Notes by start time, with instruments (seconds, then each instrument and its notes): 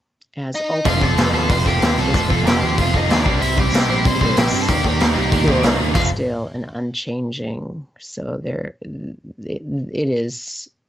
0.55 lead electric guitar D#4 D#5
0.85 picked electric bass F1, overdriven electric guitar F2 C3 F3 A3 C4 F4, lead electric guitar F4 F5, kick, open hi-hat
1.01 picked electric bass F1, overdriven electric guitar F2 C3 F3 A3 C4 F4, lead electric guitar A4 A5, kick
1.17 picked electric bass F1, overdriven electric guitar F2 C3 F3 A3 C4 F4, snare, open hi-hat
1.33 picked electric bass D#2, overdriven electric guitar F2 C3 F3 A3 C4 F4, lead electric guitar A4 A5
1.49 picked electric bass F1, overdriven electric guitar F2 C3 F3 A3 C4 F4, lead electric guitar C5 C6, kick, open hi-hat
1.66 overdriven electric guitar F2 C3 F3 A3 C4 F4, lead electric guitar G4 G5, kick
1.81 picked electric bass D#2, overdriven electric guitar F2 C3 F3 A3 C4 F4, snare, open hi-hat
1.98 picked electric bass C2, overdriven electric guitar F2 C3 F3 A3 C4 F4, lead electric guitar A4 A5
2.13 picked electric bass F1, overdriven electric guitar F2 C3 F3 A3 C4 F4, lead electric guitar A4 A5, kick, open hi-hat
2.30 picked electric bass F1, overdriven electric guitar F2 C3 F3 A3 C4 F4, kick
2.46 picked electric bass F1, overdriven electric guitar F2 C3 F3 A3 C4 F4, lead electric guitar G4 G5, snare, open hi-hat
2.62 picked electric bass D#2, overdriven electric guitar F2 C3 F3 A3 C4 F4
2.77 picked electric bass F1, overdriven electric guitar F2 C3 F3 A3 C4 F4, lead electric guitar F4 F5, kick, open hi-hat
2.93 overdriven electric guitar F2 C3 F3 A3 C4 F4, lead electric guitar D#4 D#5, kick
3.09 picked electric bass D#2, overdriven electric guitar F2 C3 F3 A3 C4 F4, lead electric guitar D4 D5, snare, open hi-hat
3.25 picked electric bass C2, overdriven electric guitar C3 G3 C4 E4, kick
3.41 picked electric bass C2, overdriven electric guitar C3 G3 C4 E4, lead electric guitar E4 E5, open hi-hat
3.57 picked electric bass C2, overdriven electric guitar C3 G3 C4 E4, lead electric guitar G4 G5, kick
3.72 picked electric bass C2, overdriven electric guitar C3 G3 C4 E4, snare, open hi-hat
3.89 picked electric bass A#1, overdriven electric guitar C3 G3 C4 E4, lead electric guitar G4 G5
4.04 picked electric bass C2, overdriven electric guitar C3 G3 C4 E4, lead electric guitar C5 C6, kick, open hi-hat
4.21 overdriven electric guitar C3 G3 C4 E4, lead electric guitar C5 C6, kick
4.36 picked electric bass A#1, overdriven electric guitar C3 G3 C4 E4, lead electric guitar G4 G5, snare, open hi-hat
4.53 picked electric bass G2, overdriven electric guitar C3 G3 C4 E4
4.61 lead electric guitar A4 A5
4.68 picked electric bass D#2, overdriven electric guitar D#3 G3 A#3 D#4, lead electric guitar G4 G5, kick, open hi-hat
4.84 picked electric bass D#2, overdriven electric guitar D#3 G3 A#3 D#4, kick
5.00 picked electric bass D#2, overdriven electric guitar D#3 G3 A#3 D#4, snare, open hi-hat
5.15 picked electric bass C2, overdriven electric guitar D#3 G3 A#3 D#4
5.31 picked electric bass D#2, overdriven electric guitar D#3 G3 A#3 D#4, kick, open hi-hat
5.46 overdriven electric guitar D#3 G3 A#3 D#4, kick
5.63 picked electric bass C2, overdriven electric guitar D#3 G3 A#3 D#4, snare, open hi-hat
5.79 picked electric bass D#2, overdriven electric guitar D#3 G3 A#3 D#4
5.94 picked electric bass F1, overdriven electric guitar F2 C3 F3 A3 C4, lead electric guitar F5, kick, crash